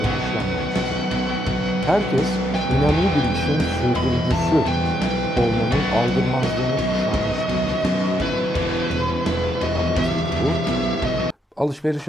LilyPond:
<<
  \new Staff \with { instrumentName = "Lead electric guitar" } { \time 4/4 \key e \minor \tempo 4 = 85 fis''2.~ fis''8 g''8~ | g''4. b''8 a''8 g''8 g''8 g''8 | fis''4 dis''2~ dis''8 b'8~ | b'4. dis''8 e''4. dis''8 | }
  \new Staff \with { instrumentName = "Lead electric guitar" } { \time 4/4 \key e \minor b'2.~ b'8 b'8~ | b'4. dis''8 e''8 b'8 b'8 b'8 | b'4 fis'2~ fis'8 e'8~ | e'4. fis'8 g'4. fis'8 | }
  \new Staff \with { instrumentName = "Overdriven electric guitar" } { \clef bass \time 4/4 \key e \minor <b, dis fis b dis'>4 <b, dis fis b dis'>8 <b, dis fis b dis'>8 <b, dis fis b dis'>4 <b, dis fis b dis'>8 <b, dis fis b dis'>8 | <e g b e'>4 <e g b e'>8 <e g b e'>8 <e g b e'>4 <e g b e'>8 <e g b e'>8 | <b, dis fis b dis'>4 <b, dis fis b dis'>8 <b, dis fis b dis'>8 <b, dis fis b dis'>4 <b, dis fis b dis'>8 <b, dis fis b dis'>8 | <e g b e'>4 <e g b e'>8 <e g b e'>8 <e g b e'>4 <e g b e'>8 <e g b e'>8 | }
  \new Staff \with { instrumentName = "Distorted electric guitar" } { \clef bass \time 4/4 \key e \minor <b, fis b>8 <b, fis>16 <b, fis>16 <b, fis>8 <b, fis>16 <b, fis>16 <b, fis>8 <b, fis>16 <b, fis>16 <b, fis>8 <b, fis>16 <b, fis>16 | <e, b, e>8 <e, b,>16 <e, b,>16 <e, b,>8 <e, b,>16 <e, b,>16 <e, b,>8 <e, b,>16 <e, b,>16 <e, b,>8 <e, b,>16 <e, b,>16 | <b, fis b>8 <b, fis>16 <b, fis>16 <b, fis>8 <b, fis>16 <b, fis>16 <b, fis>8 <b, fis>16 <b, fis>16 <b, fis>8 <b, fis>16 <b, fis>16 | <e, b, e>8 <e, b,>16 <e, b,>16 <e, b,>8 <e, b,>16 <e, b,>16 <e, b,>8 <e, b,>16 <e, b,>16 <e, b,>8 <e, b,>16 <e, b,>16 | }
  \new Staff \with { instrumentName = "Picked electric bass" } { \clef bass \time 4/4 \key e \minor b,,8 b,,8 b,,8 b,,8 b,,8 b,,8 b,,4 | e,,8 e,,8 e,,8 e,,8 e,8 e,8 b,,8 b,,8 | b,,8 b,,8 b,,8 b,,8 b,,8 b,,8 fis,4 | e,,8 e,,8 e,,8 e,,8 e,8 e,8 b,,8 b,,8 | }
  \new DrumStaff \with { instrumentName = "Drums" } \drummode { \time 4/4 <cymc bd>8 cymc8 <cymc sn>8 cymc8 <cymc bd>8 cymc16 sn16 <cymc sn>8 sn16 tomfh16 | <cymc bd>8 cymc8 <cymc sn>8 cymc8 <cymc bd>8 cymc16 sn16 <cymc sn>8 <cymc bd sn>8 | <cymc bd>8 cymc8 <cymc sn>8 cymc8 <cymc bd>8 cymc16 sn16 <cymc sn>8 <cymc bd sn>8 | <cymc bd>8 cymc8 <cymc sn>8 cymc8 <cymc bd>8 cymc16 sn16 <cymc sn>8 <cymc bd>8 | }
>>